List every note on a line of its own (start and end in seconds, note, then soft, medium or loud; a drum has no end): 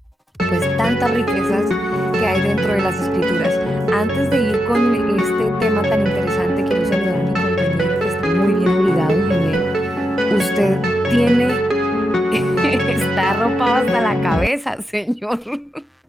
0.40 1.49 F#2 medium
0.40 0.58 A4 medium
0.62 1.70 C#3 medium
0.62 0.80 C#5 medium
0.84 1.69 F#3 medium
0.84 1.02 B4 medium
1.05 1.23 A4 medium
1.27 2.36 C#4 medium
1.27 1.68 G#4 medium
1.49 2.58 A3 medium
1.70 2.56 F#3 medium
1.70 2.11 F#4 loud
1.92 2.34 C#3 medium
2.14 3.23 F#2 medium
2.14 2.32 A4 loud
2.35 3.45 C#3 medium
2.35 2.53 C#5 medium
2.58 3.43 F#3 medium
2.58 2.76 B4 medium
2.79 3.20 A4 medium
3.01 3.88 C#4 medium
3.22 3.88 A3 medium
3.22 3.40 B4 medium
3.44 3.88 F#3 medium
3.44 3.62 C#5 medium
3.66 3.88 C#3 medium
3.88 4.97 F#2 medium
3.88 4.06 A4 loud
4.09 5.18 C#3 medium
4.09 4.27 C#5 medium
4.31 5.17 F#3 medium
4.31 4.50 B4 medium
4.54 4.71 A4 medium
4.75 5.84 C#4 medium
4.75 5.16 G#4 medium
4.97 6.05 A3 medium
5.18 6.04 F#3 medium
5.18 5.59 F#4 medium
5.40 5.82 C#3 medium
5.62 6.71 F#2 medium
5.62 5.80 A4 loud
5.84 6.92 C#3 medium
5.84 6.02 C#5 medium
6.05 6.91 F#3 medium
6.05 6.23 B4 medium
6.27 6.68 A4 medium
6.49 7.36 C#4 medium
6.70 7.36 A3 medium
6.70 6.89 B4 medium
6.92 7.36 F#3 loud
6.92 7.10 C#5 medium
7.14 7.36 C#3 medium
7.35 8.44 F#2 medium
7.35 7.53 A4 medium
7.57 8.66 C#3 medium
7.57 7.75 C#5 medium
7.79 8.65 F#3 medium
7.79 7.97 B4 medium
8.01 8.19 A4 medium
8.23 9.31 C#4 medium
8.23 8.64 G#4 medium
8.45 9.53 A3 medium
8.66 9.52 F#3 loud
8.66 9.07 F#4 loud
8.88 9.30 C#3 medium
9.10 10.18 F#2 medium
9.10 9.28 A4 loud
9.30 10.40 C#3 medium
9.30 9.49 C#5 medium
9.53 10.39 F#3 medium
9.53 9.71 B4 medium
9.75 10.16 A4 medium
9.97 10.84 C#4 medium
10.18 10.84 A3 medium
10.18 10.36 B4 medium
10.40 10.84 F#3 medium
10.40 10.58 C#5 medium
10.62 10.84 C#3 medium
10.84 11.92 F#2 medium
10.84 11.02 A4 loud
11.05 12.14 C#3 medium
11.05 11.23 C#5 medium
11.27 12.13 F#3 medium
11.27 11.45 B4 medium
11.49 11.67 A4 medium
11.70 12.79 C#4 medium
11.70 12.11 G#4 medium
11.92 13.01 A3 medium
12.14 13.00 F#3 medium
12.14 12.55 F#4 medium
12.36 12.78 C#3 medium
12.57 13.66 F#2 medium
12.57 12.75 A4 loud
12.57 swell medium
12.79 13.88 C#3 medium
12.79 12.97 C#5 medium
13.01 13.86 F#3 medium
13.01 13.19 B4 medium
13.23 13.64 A4 medium
13.45 14.31 C#4 medium
13.66 14.31 A3 medium
13.66 13.84 B4 medium
13.88 14.31 F#3 loud
13.88 14.06 C#5 medium
14.10 14.31 C#3 medium
14.31 14.47 F#2 medium
14.31 14.47 C#4 medium
14.31 14.47 A4 medium
14.31 14.47 F#5 medium
14.31 cajon slap soft
14.31 impact medium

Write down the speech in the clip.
pues tantas riquezas que hay dentro de las escrituras. Antes de ir con este tema tan interesante, quiero saludar a mi compañero que está muy bien abrigado, ingeniero. Usted tiene, está arropado hasta la cabeza, señor.